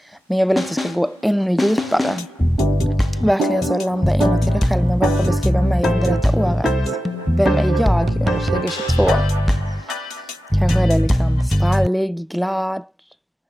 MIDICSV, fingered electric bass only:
0, 0, Header, 1, 2, 480
1, 0, Start_track
1, 0, Key_signature, 1, "minor"
1, 0, Tempo, 810811
1, 1291, Time_signature, 4, 2, 24, 8
1, 7025, End_track
2, 0, Start_track
2, 0, Title_t, "Fingered electric bass"
2, 0, Program_c, 0, 33
2, 1424, Note_on_c, 0, 28, 92
2, 1519, Note_off_c, 0, 28, 0
2, 1536, Note_on_c, 0, 31, 84
2, 1948, Note_off_c, 0, 31, 0
2, 2382, Note_on_c, 0, 31, 81
2, 2478, Note_off_c, 0, 31, 0
2, 2498, Note_on_c, 0, 33, 104
2, 2702, Note_off_c, 0, 33, 0
2, 2737, Note_on_c, 0, 35, 94
2, 2941, Note_off_c, 0, 35, 0
2, 2978, Note_on_c, 0, 31, 95
2, 3182, Note_off_c, 0, 31, 0
2, 3217, Note_on_c, 0, 36, 98
2, 3421, Note_off_c, 0, 36, 0
2, 3459, Note_on_c, 0, 33, 86
2, 3663, Note_off_c, 0, 33, 0
2, 3695, Note_on_c, 0, 33, 86
2, 3900, Note_off_c, 0, 33, 0
2, 3942, Note_on_c, 0, 36, 89
2, 4046, Note_off_c, 0, 36, 0
2, 4305, Note_on_c, 0, 40, 87
2, 4400, Note_off_c, 0, 40, 0
2, 4417, Note_on_c, 0, 38, 88
2, 4621, Note_off_c, 0, 38, 0
2, 4657, Note_on_c, 0, 33, 85
2, 5068, Note_off_c, 0, 33, 0
2, 5261, Note_on_c, 0, 28, 102
2, 5357, Note_off_c, 0, 28, 0
2, 5375, Note_on_c, 0, 31, 91
2, 5787, Note_off_c, 0, 31, 0
2, 6226, Note_on_c, 0, 31, 93
2, 6320, Note_off_c, 0, 31, 0
2, 6338, Note_on_c, 0, 33, 106
2, 6541, Note_off_c, 0, 33, 0
2, 6574, Note_on_c, 0, 35, 94
2, 6778, Note_off_c, 0, 35, 0
2, 6815, Note_on_c, 0, 31, 108
2, 7019, Note_off_c, 0, 31, 0
2, 7025, End_track
0, 0, End_of_file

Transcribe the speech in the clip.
Men jag vill att du ska gå ännu djupare. Verkligen så landa inåt i dig själv, men vad får beskriva mig under detta året? Vem är jag under 2022? Kanske är det liksom sprallig, glad.